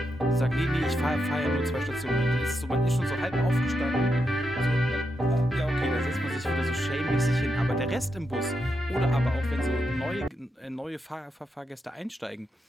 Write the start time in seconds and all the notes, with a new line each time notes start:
Already playing: D2
0.20 B1 B3 D4 G4
0.51 C2 E4 G4
0.67 D4 F#4
0.82 E2 C4 E4 G4
0.97 B3 D4
1.14 G2
1.44 E2 C4 E4 A4
1.60 C4 E4
1.75 G1 D4 A4
1.91 E4 G4
2.06 B1 B3 D4 G4 B4
2.39 D2
2.70 B1 B3 D4 G4
3.01 G1 D4 G4
3.18 D4 F#4
3.32 B1 B3 D4 E4 G4
3.49 B3 D4
3.63 D2
3.93 B1 B3 D4 G4
4.11 C4 E4
4.26 G1 D4 G4
4.43 E4 G4
4.56 B1 B3 D4 G4 B4
4.88 D2
5.19 B1 B3 D4 G4
5.51 C2 E4 G4
5.68 D4 F#4
5.81 E2 C4 E4 G4
5.98 C4 E4
6.13 G2 C4 E4
6.30 F#4 A4
6.44 E2 C4 E4 G4
6.76 G1 D4 G4
7.07 B1 B3 D4 G4
7.38 D2
7.54 B1
7.69 A1 B3 D4 G4
7.85 G1
8.01 G1
8.32 B3 D4 G4
8.44 E4
8.49 F4
8.64 D2
8.95 B1 B3 D4 G4
9.12 A#3
9.27 D2 C4
9.43 A#3
9.58 A3 C4 D4 F#4
9.89 A1
10.20 D2 A3 D4 F#4